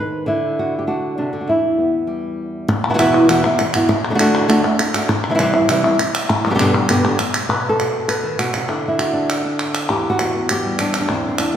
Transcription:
Already playing: D#3 D#4
0.00 B4
0.26 D3 E4
0.59 F#4
0.79 G4
0.87 D4 F#4
1.18 C3 D4
1.33 D3
1.41 F#4
1.48 E2 E4
1.78 B3
2.07 G3
2.69 muted nylon-string guitar stroke
2.90 B2 E3 B3 E4 F#4
2.94 B2 E3 B3 E4 F#4
2.98 E2 B2 E3 B3 E4 F#4, clap
3.14 clap
3.28 E2 B2 E3 B3 E4 F#4, clap
3.44 E3 B3 E4 F#4, clap
3.59 muted nylon-string guitar stroke, clap
3.74 E3 B3 E4 F#4, clap
3.89 muted nylon-string guitar stroke, clap
4.05 clap
4.10 D3 A3 D4 F#4
4.15 D3 A3 D4 F#4
4.19 D3 A3 D4 F#4, clap
4.35 clap
4.48 D3 A3 D4 F#4, clap
4.64 A3 D4 F#4, clap
4.78 muted nylon-string guitar stroke, clap
4.94 A3 D4 F#4, clap
5.09 muted nylon-string guitar stroke, clap
5.24 clap
5.29 E3 G3 C4 E4
5.35 E3 G3 C4 E4
5.39 C3 E3 G3 C4 E4, clap
5.54 G3 C4 E4, clap
5.68 C3 E3 G3 C4 E4, clap
5.84 G3 C4 E4, clap
5.99 muted nylon-string guitar stroke, clap
6.15 clap
6.29 muted nylon-string guitar stroke, clap
6.45 B2 D3 G3 B3 G4, clap
6.50 B2 D3 G3 B3 G4
6.55 B2 D3 G3 B3 G4
6.59 G2 B2 D3 G3 B3 G4, clap
6.74 D3 G3 B3 G4, clap
6.89 G2 B2 D3 G3 B3 G4, clap
7.04 D3 G3 B3 G4, clap
7.19 muted nylon-string guitar stroke, clap
7.34 clap
7.49 B2 B4, clap
7.69 A4
7.80 F#4, clap
8.08 B4, clap
8.23 D#3
8.39 B2 F#4, clap
8.54 C3 F#4, clap
8.68 D3 E4, clap
8.88 E4
8.99 F#4, clap
9.13 D4
9.30 clap
9.45 D4
9.59 clap
9.75 clap
9.89 E2 G4, clap
10.10 F#4
10.19 B3, clap
10.35 B3
10.49 G4, clap
10.64 G3
10.79 D4, clap
10.94 clap
11.00 D4
11.09 E2 C4, clap
11.29 C4
11.38 D4, clap

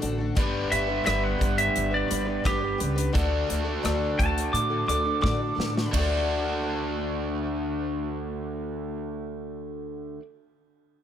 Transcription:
Already playing: D3 D4 F#4 A4
0.00 A1 A3 D4 F#4 A4, closed hi-hat
0.18 D4 F#4 A4
0.35 G1 G3 B3 D4 G4 B4, kick, closed hi-hat
0.70 G1 G3 D4 G4 B4 E5, closed hi-hat
0.87 D4 G4 B4
1.04 G1 G3 D4 G4 B4 E5, cross-stick, closed hi-hat
1.24 F#5
1.38 G1 G3 D4 G4 B4, kick, closed hi-hat
1.58 E5, closed hi-hat
1.76 G1, closed hi-hat
1.91 D4 G4 B4 D5
2.08 G1 G3 D4 G4 B4, closed hi-hat
2.25 D4 G4 B4
2.44 G1 G3 D4 G4 B4, kick, cross-stick, closed hi-hat
2.61 D4 G4 B4
2.78 C#2 G3 D4 G4 B4, closed hi-hat
2.96 D4 G4 B4, closed hi-hat
3.13 D2 D3 A3 D4 F#4 A4, kick, closed hi-hat
3.47 D2 A3 D4 F#4 A4, closed hi-hat
3.64 D4 F#4 A4
3.83 D2 D3 A3 D4 F#4 A4, cross-stick, closed hi-hat
4.18 D2 A3 D4 F#4 A4 A5, kick, closed hi-hat
4.38 closed hi-hat
4.53 A2 D6, closed hi-hat
4.70 D4 F#4 A4
4.87 D2 A3 D4 F#4 A4 D6, closed hi-hat
5.04 D4 F#4 A4
5.21 A2 D3 A3 D4 F#4 A4 D6, kick
5.25 snare
5.38 D4 F#4 A4
5.55 A2 A3 D4 F#4 A4
5.60 snare
5.73 D4 F#4 A4
5.78 snare
5.87 D3 A3
5.91 D2 D3 D4, kick, ride
5.96 F#4 A4

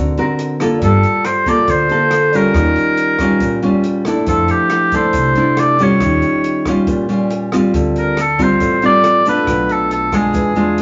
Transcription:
Already playing: D2 D3 C4 F#4 A#4
0.17 C4 F#4 A#4, closed hi-hat, shaker
0.39 closed hi-hat
0.60 A#3 F4 A4, cross-stick, closed hi-hat, shaker
0.81 G1 G3 A4, kick, closed hi-hat, shaker
1.03 closed hi-hat, shaker
1.25 C5, cross-stick, closed hi-hat, shaker
1.46 A#3 F4 A4 D5, kick, closed hi-hat, shaker
1.68 D2 D3 C5, kick, closed hi-hat, shaker
1.89 A#3 F4 A4, closed hi-hat, shaker
2.11 cross-stick, closed hi-hat, shaker
2.33 G3 C#4 F4 A#4, closed hi-hat, shaker
2.54 D#2 D#3, kick, cross-stick, closed hi-hat, shaker
2.76 closed hi-hat, shaker
2.97 closed hi-hat
3.19 G3 C#4 F4, kick, cross-stick, closed hi-hat, shaker
3.40 A#1 A#2, kick, closed hi-hat, shaker
3.62 G3 C#4 F4, closed hi-hat, shaker
3.84 closed hi-hat
4.05 A3 D4 E4, cross-stick, closed hi-hat, shaker
4.26 F2 F3 A4, kick, closed hi-hat, shaker
4.48 G4, closed hi-hat, shaker
4.70 cross-stick, closed hi-hat
4.92 A3 D4 E4 C5, kick, closed hi-hat, shaker
5.13 C2 C3, kick, closed hi-hat, shaker
5.35 A3 D4 E4, closed hi-hat, shaker
5.57 D5, cross-stick, closed hi-hat, shaker
5.79 G3 C#4 F4 C#5, closed hi-hat, shaker
6.00 D#2 D#3, kick, cross-stick, closed hi-hat, shaker
6.22 closed hi-hat, shaker
6.44 closed hi-hat
6.66 G3 C#4 F4, kick, cross-stick, closed hi-hat, shaker
6.87 A#1 A#2, kick, closed hi-hat, shaker
7.09 G3 C#4 F4, closed hi-hat, shaker
7.30 closed hi-hat
7.52 G3 C4 F4, cross-stick, closed hi-hat, shaker
7.73 D2 D3, kick, closed hi-hat, shaker
7.96 A#4, closed hi-hat, shaker
8.17 A4, cross-stick, closed hi-hat, shaker
8.39 G3 C4 F4, kick, closed hi-hat, shaker
8.43 C5
8.60 A1 A2, kick, closed hi-hat, shaker
8.82 G3 C4 F4 D5, closed hi-hat, shaker
9.04 cross-stick, closed hi-hat
9.25 A3 D4 F4 B4, closed hi-hat, shaker
9.47 B1 B2, kick, cross-stick, closed hi-hat, shaker
9.69 A4, closed hi-hat, shaker
9.91 A4, closed hi-hat
10.12 G#3 D4 F4 G#4, kick, cross-stick, closed hi-hat, shaker
10.33 E2 E3, kick, closed hi-hat, shaker
10.55 G#3 D4 F4, closed hi-hat, shaker
10.78 closed hi-hat

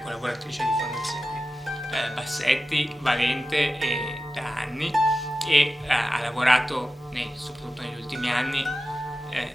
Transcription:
Already playing: D3 G5
0.59 A5
0.79 A#5
0.93 C6
1.08 A#5
1.23 A5
1.66 G5
1.84 G5
1.93 F#5
3.06 G5
3.81 A#5
4.94 A5
8.15 F#5
8.24 D#5
8.32 F#5
8.65 A5

